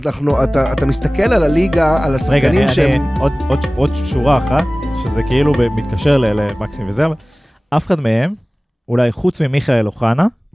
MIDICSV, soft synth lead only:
0, 0, Header, 1, 2, 480
1, 0, Start_track
1, 0, Tempo, 476190
1, 304, Time_signature, 4, 2, 24, 8
1, 9871, End_track
2, 0, Start_track
2, 0, Title_t, "Soft synth lead"
2, 0, Program_c, 0, 80
2, 307, Note_on_c, 0, 76, 85
2, 792, Note_on_c, 0, 79, 105
2, 807, Note_off_c, 0, 76, 0
2, 1029, Note_on_c, 0, 78, 92
2, 1044, Note_off_c, 0, 79, 0
2, 1268, Note_on_c, 0, 76, 95
2, 1283, Note_off_c, 0, 78, 0
2, 1743, Note_on_c, 0, 79, 97
2, 1758, Note_off_c, 0, 76, 0
2, 2228, Note_on_c, 0, 78, 103
2, 2243, Note_off_c, 0, 79, 0
2, 2947, Note_on_c, 0, 81, 112
2, 2962, Note_off_c, 0, 78, 0
2, 3906, Note_off_c, 0, 81, 0
2, 4149, Note_on_c, 0, 79, 107
2, 4624, Note_on_c, 0, 83, 127
2, 4639, Note_off_c, 0, 79, 0
2, 5106, Note_on_c, 0, 81, 111
2, 5121, Note_off_c, 0, 83, 0
2, 6063, Note_on_c, 0, 83, 107
2, 6078, Note_off_c, 0, 81, 0
2, 6538, Note_on_c, 0, 81, 110
2, 6553, Note_off_c, 0, 83, 0
2, 7027, Note_on_c, 0, 79, 87
2, 7042, Note_off_c, 0, 81, 0
2, 7746, Note_off_c, 0, 79, 0
2, 9871, End_track
0, 0, End_of_file